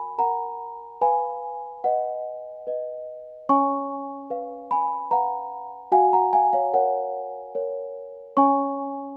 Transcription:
Already playing: F#4 A#4 F#5 G#5 A#5 B5 C#6
0.18 A#4 F#5 A#5
1.01 B4 F5 G#5 B5
1.84 B4 D#5 F#5
2.67 B4 D#5
3.49 C#4 C#5 G#5 C#6
4.30 B4 F5
4.71 G#5 B5
5.11 B4 F5 F#5 A#5
5.92 F#4 F5 F#5 G#5
6.13 F#5 A#5
6.33 F5 G#5
6.53 C#5 F5
6.74 A#4 C#5 F#5
7.55 A#4 C#5
8.37 C#4 C#5 G#5 C#6

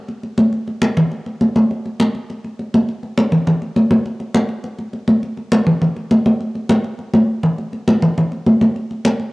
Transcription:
0.08 high conga
0.23 high conga
0.38 high conga
0.53 high conga
0.68 high conga
0.82 high conga
0.97 low conga
1.11 high conga
1.26 high conga
1.41 high conga
1.56 high conga
1.71 high conga
1.86 high conga
2.00 high conga
2.15 high conga
2.30 high conga
2.44 high conga
2.59 high conga
2.74 high conga
2.89 high conga
3.03 high conga
3.18 high conga
3.32 low conga
3.47 high conga, low conga
3.62 high conga
3.76 high conga
3.91 high conga
4.06 high conga
4.20 high conga
4.35 high conga
4.49 high conga
4.64 high conga
4.79 high conga
4.93 high conga
5.08 high conga
5.23 high conga
5.37 high conga
5.52 high conga
5.67 low conga
5.82 high conga, low conga
5.96 high conga
6.11 high conga
6.26 high conga
6.40 high conga
6.55 high conga
6.69 high conga
6.84 high conga
6.99 high conga
7.13 high conga
7.43 low conga
7.58 high conga
7.73 high conga
7.87 high conga
8.02 low conga
8.17 high conga, low conga
8.32 high conga
8.46 high conga
8.61 high conga
8.76 high conga
8.91 high conga
9.05 high conga
9.20 high conga

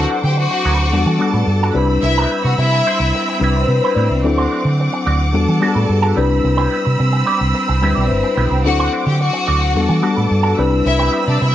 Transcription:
Already playing: F#3 C4 D4 E4 A4 C5 F#5 D6
0.09 F#3 C4 D4 A4
0.23 D3 G4 G5, muted clean electric guitar stroke
0.36 F#4 F#5, muted clean electric guitar stroke
0.51 muted clean electric guitar stroke
0.64 D2 F#3 C4 D4 B4
0.79 muted clean electric guitar stroke
0.92 E2 G3 B3 D4 F#4 A4 A5, muted clean electric guitar stroke
1.06 E3, muted clean electric guitar stroke
1.18 G3 B3 D4 F#4 A4
1.34 A2 G3 D4 F#4 B4
1.47 G2, muted clean electric guitar stroke
1.63 G3 D4 F#4 A4
1.74 C2 G3 C4 D4 E4 B4 B5 E6
1.90 muted clean electric guitar stroke
2.01 C2 E4 E5, muted clean electric guitar stroke
2.18 G3 C4 E4 B4
2.31 G3 C4 E4 B4
2.43 C3 F#4 F#5, muted clean electric guitar stroke
2.56 C3 E4 E5, muted clean electric guitar stroke
2.72 muted clean electric guitar stroke
2.86 G3 C4 E4 C5
3.00 C2, muted clean electric guitar stroke
3.15 muted clean electric guitar stroke
3.28 muted clean electric guitar stroke
3.40 C2 G3 C4 D4 E4 B4
3.44 E4 B4
3.57 G3 C4 E4 C5
3.68 C3 B4, muted clean electric guitar stroke
3.82 G3 C4 E4 B4 C5
3.95 A2 G3 C4 E4 B4 D5
4.10 C2 E5, muted clean electric guitar stroke
4.23 D2 F#3 C4 D4 E4 A4 F#5 D6, muted clean electric guitar stroke
4.38 A3 D4 F#4 C5
4.51 A3 D4 F#4 C5
4.65 D3, muted clean electric guitar stroke
4.80 muted clean electric guitar stroke
4.93 muted clean electric guitar stroke
5.06 D2 A3 D4 F#4 D5
5.20 muted clean electric guitar stroke
5.33 E2 G3 B3 D4 F#4 A4 A5, muted clean electric guitar stroke
5.48 E3, muted clean electric guitar stroke
5.60 G3 B3 D4 F#4 G#4 A4
5.68 A4
5.75 A2 G3 D4 F#4 B4
5.89 G2, muted clean electric guitar stroke
6.02 G3 D4 F#4 A4
6.16 C2 G3 B3 C4 D4 E4 G4 B4 B5 E6
6.30 muted clean electric guitar stroke
6.44 C2, muted clean electric guitar stroke
6.57 B3 E4 G4 B4
6.71 B3 E4 G4 B4
6.85 C3, muted clean electric guitar stroke
6.99 C3, muted clean electric guitar stroke
7.12 muted clean electric guitar stroke
7.26 B3 E4 G4 D5
7.41 C2, muted clean electric guitar stroke
7.54 muted clean electric guitar stroke
7.68 C2, muted clean electric guitar stroke
7.82 D2 G3 B3 C4 D4 E4 G4 B4 E5
7.95 B1 B3 E4 G4 D5
8.09 G1 C5, muted clean electric guitar stroke
8.23 muted clean electric guitar stroke
8.37 B1 B3 E4 G4 B4
8.51 C2 B3 E4 G4 B4
8.65 D2 F#3 C4 D4 E4 F#4 A4 F#5 D6, muted clean electric guitar stroke
8.79 A3 D4 F#4 C5
8.92 A3 D4 F#4 C5
9.06 D3 G4 G5
9.20 F#4 F#5, muted clean electric guitar stroke
9.33 muted clean electric guitar stroke
9.47 D2 A3 D4 F#4 D5
9.61 muted clean electric guitar stroke
9.75 E2 G3 B3 D4 F#4 A4 A5 D6, muted clean electric guitar stroke
9.89 E3, muted clean electric guitar stroke
10.02 G3 B3 D4 F#4 A4
10.17 A2 G3 D4 F#4 B4
10.30 G2, muted clean electric guitar stroke
10.43 G3 D4 F#4 A4
10.58 C2 G3 B3 C4 D4 E4 G4 B4 B5 E6
10.71 muted clean electric guitar stroke
10.86 C2 E4 E5, muted clean electric guitar stroke
10.99 B3 E4 G4 B4
11.12 B3 E4 G4 B4
11.27 C3 D4 D5, muted clean electric guitar stroke
11.40 C3 E4 E5, muted clean electric guitar stroke

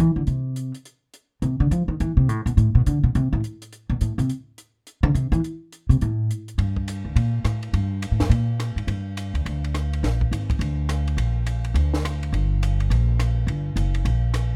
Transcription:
0.00 E3
0.16 D3
0.27 C3, closed hi-hat
0.56 closed hi-hat
0.74 closed hi-hat
0.85 closed hi-hat
1.14 closed hi-hat
1.42 C3, closed hi-hat
1.60 D3
1.71 F3, closed hi-hat
1.88 D#3
2.00 E3, closed hi-hat
2.17 C3
2.29 A2, closed hi-hat
2.46 B2, closed hi-hat
2.57 A2, closed hi-hat
2.75 B2
2.86 D3, closed hi-hat
3.04 B2
3.15 C3, closed hi-hat
3.33 A2
3.44 closed hi-hat
3.62 closed hi-hat
3.73 closed hi-hat
3.90 B2
4.01 A2, closed hi-hat
4.18 C3, closed hi-hat
4.30 closed hi-hat
4.58 closed hi-hat
4.87 closed hi-hat
5.03 D3
5.15 C3, closed hi-hat
5.32 E3, closed hi-hat
5.44 closed hi-hat
5.72 closed hi-hat
5.89 C3, closed hi-hat
6.01 A2, closed hi-hat
6.31 closed hi-hat
6.48 closed hi-hat
6.58 G2, ride
6.76 kick
6.88 hi-hat pedal, ride
7.05 D2
7.16 A#2, ride
7.44 A2, cross-stick, hi-hat pedal, ride
7.63 ride
7.73 G2, ride
8.02 hi-hat pedal, ride
8.11 A2
8.20 F2, snare, ride
8.30 A#2, ride
8.60 cross-stick, hi-hat pedal, ride
8.76 G#2, ride
8.87 G2, ride
9.17 hi-hat pedal, ride
9.34 D2, ride
9.45 D2, ride
9.64 ride
9.74 cross-stick, hi-hat pedal, ride
9.93 ride
10.03 A#1, snare, ride
10.21 kick
10.31 G#1, hi-hat pedal, ride
10.50 kick, ride
10.59 D2, ride
10.89 cross-stick, hi-hat pedal, ride
11.08 ride
11.17 A#1, ride
11.46 hi-hat pedal, ride
11.65 ride
11.74 D2, ride
11.94 snare
12.05 cross-stick, hi-hat pedal, ride
12.23 ride
12.32 G1, ride
12.63 hi-hat pedal, ride
12.80 ride
12.90 A#1, ride
13.19 cross-stick, hi-hat pedal, ride
13.47 G1, ride
13.76 F#1, hi-hat pedal, ride
13.95 ride
14.05 A#1, ride
14.34 cross-stick, hi-hat pedal, ride

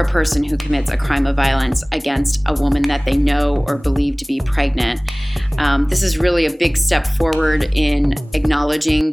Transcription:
Already playing: G1
0.04 cabasa
0.32 G1, kick, cabasa
0.48 cabasa
0.60 finger snap, cabasa
0.88 kick, cabasa
1.04 mid tom, cabasa
1.16 G1, cabasa
1.44 mid tom, cabasa
1.60 cabasa
1.72 G1, kick, cabasa
2.00 cabasa
2.16 G1, kick, mid tom, cabasa
2.28 cabasa
2.56 G1, cabasa
2.72 kick, cabasa
2.84 finger snap, cabasa
3.12 kick, cabasa
3.28 cabasa
3.40 cabasa
3.56 mid tom
3.68 mid tom, cabasa
3.84 A#1, cabasa
3.96 G1, kick, cabasa
4.24 cabasa
4.40 G1, kick, mid tom, cabasa
4.52 cabasa
4.80 G1, kick, cabasa
4.96 cabasa
5.08 finger snap, cabasa
5.36 kick, cabasa
5.52 mid tom, cabasa
5.64 G1, cabasa
5.92 mid tom, cabasa
6.09 cabasa
6.20 G1, kick, cabasa
6.49 cabasa
6.64 G1, kick, mid tom, cabasa
6.77 cabasa
7.04 G1, cabasa
7.20 kick, cabasa
7.33 finger snap, cabasa
7.61 kick, cabasa
7.76 cabasa
7.89 cabasa
8.04 mid tom
8.17 mid tom, cabasa
8.33 G1, cabasa
8.45 G1, kick, cabasa
8.73 cabasa
8.88 G1, kick, mid tom, cabasa

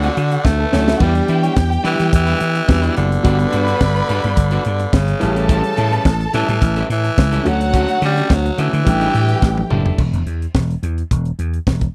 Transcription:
Already playing: D3 F#3 A3 C#4 F#4 F#5
0.03 A3 C#4 F#4 A4, closed hi-hat
0.16 D3, muted clean electric guitar stroke, closed hi-hat
0.31 muted clean electric guitar stroke, closed hi-hat
0.45 D2 A3, muted clean electric guitar stroke, kick, snare
0.59 A3 A4, muted clean electric guitar stroke
0.66 B3 B4
0.72 D2 D3 F#3 A3 C#4 E4 F#4 A4 C#5, snare
0.81 D4 D5
0.87 A3 C#4 E4 F#4 A4 E5, snare
0.95 E3 F#4 F#5
1.00 E2 G3 B3 D4 E4 G4 B4 G5, kick, crash
1.15 muted clean electric guitar stroke, closed hi-hat
1.28 E3 G3 D4 E4 B4, closed hi-hat
1.43 G3 D4 E4 C#5, closed hi-hat
1.56 E2, muted clean electric guitar stroke, kick, snare
1.70 muted clean electric guitar stroke, closed hi-hat
1.83 E3 G3 D4 E4 B4, closed hi-hat
1.99 E3, muted clean electric guitar stroke, closed hi-hat
2.13 E2 E3, muted clean electric guitar stroke, kick, closed hi-hat
2.27 G3 D4 E4 B4, closed hi-hat
2.40 E3, muted clean electric guitar stroke, closed hi-hat
2.55 muted clean electric guitar stroke, closed hi-hat
2.67 E2 E3 G3 B3 D4 F#4, muted clean electric guitar stroke, kick, snare
2.76 G4
2.82 G3 D4 E4 B4, closed hi-hat
2.96 F#1 D3 G3 D4 E4 B4, closed hi-hat
3.11 muted clean electric guitar stroke, closed hi-hat
3.23 G1 G3 B3 D4 F#4 G4 B4 B5, kick, closed hi-hat
3.39 muted clean electric guitar stroke, closed hi-hat
3.51 G2 B3 D4 F#4 B4, closed hi-hat
3.67 B3 D4 F#4 B4, closed hi-hat
3.81 G1, muted clean electric guitar stroke, kick, snare
3.96 muted clean electric guitar stroke, closed hi-hat
4.08 G2 B3 D4 F#4 B4, closed hi-hat
4.23 G2, muted clean electric guitar stroke, closed hi-hat
4.37 G1, muted clean electric guitar stroke, kick, closed hi-hat
4.51 B3 D4 F#4 B4, closed hi-hat
4.64 G2, muted clean electric guitar stroke, closed hi-hat
4.79 muted clean electric guitar stroke, closed hi-hat
4.93 G1 C#3, muted clean electric guitar stroke, kick, snare
5.07 muted clean electric guitar stroke, closed hi-hat
5.20 A1 E3 G3 A3 C#4 E4 G4 A4 A5, snare, closed hi-hat
5.35 G3 C#4 E4 A4, closed hi-hat
5.48 C#3 G3 C#4 E4 A4, kick, closed hi-hat
5.58 B2
5.64 C#3, muted clean electric guitar stroke, closed hi-hat
5.77 A2 G3 C#4 E4 A4, closed hi-hat
5.91 G3 C#4 E4 B4, closed hi-hat
6.05 A1, kick, snare
6.20 muted clean electric guitar stroke, closed hi-hat
6.33 A2 E3 G3 C#4 E4 A4, closed hi-hat
6.49 A2, muted clean electric guitar stroke, closed hi-hat
6.62 A1, muted clean electric guitar stroke, kick, closed hi-hat
6.76 G3 C#4 E4 A4, closed hi-hat
6.89 A2 E3, muted clean electric guitar stroke, closed hi-hat
7.04 muted clean electric guitar stroke, closed hi-hat
7.17 C#2, muted clean electric guitar stroke, kick, snare
7.32 G3 C#4 E4 A4, closed hi-hat
7.43 D2 D3 F#3 A3 C#4 F#4 A4 F#5, closed hi-hat
7.48 F#3
7.61 muted clean electric guitar stroke, closed hi-hat
7.74 A3 C#4 F#4 A4, kick, closed hi-hat
7.88 muted clean electric guitar stroke, closed hi-hat
8.02 D3 G3 A3 C#4 F#4 A4, closed hi-hat
8.17 A3 C#4 F#4 A4, closed hi-hat
8.29 D2, muted clean electric guitar stroke, kick, snare
8.34 F#3
8.45 muted clean electric guitar stroke, closed hi-hat
8.58 D3 E3 A3 C#4 F#4 A4, closed hi-hat
8.73 D3, muted clean electric guitar stroke, closed hi-hat
8.85 A1 E3 G3 A3 D4 G4 G5, muted clean electric guitar stroke, kick, closed hi-hat
9.00 G3 D4 E4 A4, closed hi-hat
9.14 A2, muted clean electric guitar stroke, closed hi-hat
9.29 muted clean electric guitar stroke, closed hi-hat
9.41 A1, muted clean electric guitar stroke, kick, snare
9.57 muted clean electric guitar stroke, high tom
9.70 F#1 G3 D4 E4 A4, mid tom
9.84 G3 D4 E4 A4, floor tom
9.98 E1, kick, crash
10.13 E1, closed hi-hat
10.26 E2, closed hi-hat
10.42 closed hi-hat
10.55 E1, kick, snare
10.70 closed hi-hat
10.83 E2, closed hi-hat
10.98 closed hi-hat
11.11 E1, kick, closed hi-hat
11.25 closed hi-hat
11.39 E2, closed hi-hat
11.54 closed hi-hat
11.67 E1, kick, snare
11.81 kick, closed hi-hat

